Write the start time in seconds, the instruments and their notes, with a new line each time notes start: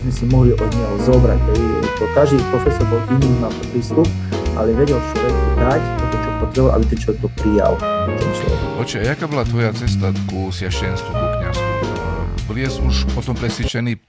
Already playing: upright bass F#1
0.16 ride
0.29 upright bass G#1, ride
0.58 trombone D#4, ride
0.70 upright bass A#1, trombone C#4, hi-hat pedal, ride
0.98 upright piano A#2 D#4 G#4 B4, trombone A#3
1.11 upright bass B1, trombone B3, ride
1.40 trombone D#4
1.54 upright bass D#2, trombone G#4, hi-hat pedal, ride
1.82 trombone B4, snare, ride
1.95 upright bass E2, ride
1.99 trombone A#4
2.24 trombone G#4
2.37 upright bass F#2, trombone F#4, snare, hi-hat pedal, ride
2.66 trombone F4, kick
2.79 upright bass G#2, trombone E4, ride
3.08 trombone B3
3.20 upright bass E2, upright piano E3 A#3 D#4 F#4, hi-hat pedal, ride
3.49 snare
3.62 upright bass G#2, ride
3.90 upright piano E3 A#3 D#4 F#4
4.04 upright bass F#2, hi-hat pedal, ride
4.32 upright piano F#3 B3 E4 G#4, snare, ride
4.45 upright bass D#2, ride
4.73 trombone B3, kick
4.87 upright bass C#2, trombone D#4, hi-hat pedal, ride
5.15 trombone G#4, snare, ride
5.28 upright bass C2, upright piano G#3 C#4 F#4 A#4, trombone G4, ride
5.56 upright piano G3 C4 F4 A4, trombone D#4
5.70 upright bass A#1, trombone F4, hi-hat pedal, ride
5.97 trombone D#4, kick, ride
6.12 upright bass A1, ride
6.40 kick
6.54 upright bass C2, hi-hat pedal, ride
6.82 ride
6.95 upright bass A#1, ride
7.37 upright bass C#2, trombone C#3, trumpet A#4, hi-hat pedal, ride
7.65 ride
7.78 upright bass F2, trombone G#3, trumpet D#5, ride
8.06 upright piano F3 A#3 D#4 G#4, trombone F3, trumpet C#5
8.20 upright bass G#2, trombone F3, trumpet C5, hi-hat pedal, ride
8.48 trombone C#3, trumpet A#4, kick, crash
8.61 upright bass C#3, upright piano D#3 G#3 C#4 G4
8.89 muted upright bass stroke
9.02 upright bass C3, hi-hat pedal, ride
9.18 snare
9.31 snare, ride
9.44 upright bass A#2, ride
9.60 snare
9.74 snare
9.86 upright bass G2, hi-hat pedal, ride
10.01 snare
10.15 snare, ride
10.28 upright bass F2, ride
10.69 upright bass C#2, hi-hat pedal, ride
10.74 trombone C#3, trumpet A#4
10.82 upright bass A#1
10.97 upright bass G#1, ride
11.11 upright bass A#1, trombone G#3, trumpet D#5
11.40 trombone F3, trumpet C#5
11.53 upright bass G#1, trombone F3, trumpet C5, hi-hat pedal, ride
11.80 trombone C#3, upright piano F3 A#3 D#4 G#4, trumpet A#4, snare
11.95 upright bass F1, ride
12.37 upright bass A#1, hi-hat pedal, ride
12.65 upright piano G#3 C#4 G4 C5, ride
12.79 upright bass C2
13.07 snare
13.21 upright bass C#2, hi-hat pedal
13.35 snare
13.48 muted upright bass stroke, snare
13.62 upright bass A#1, upright piano G#3 C#4 G4 C5, kick, crash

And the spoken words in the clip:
sme si mohli od neho zobrať. Hej. To každý profesor bol iný, mal prístup, ale vedel človeku dať toto, čo potreboval, aby ten človek to prijal. Mm-hmm. Ten človek. Oče, aká bola tvoja cesta ku siašenstvu, ku kniastu? Uh, boli už o tom presvedčený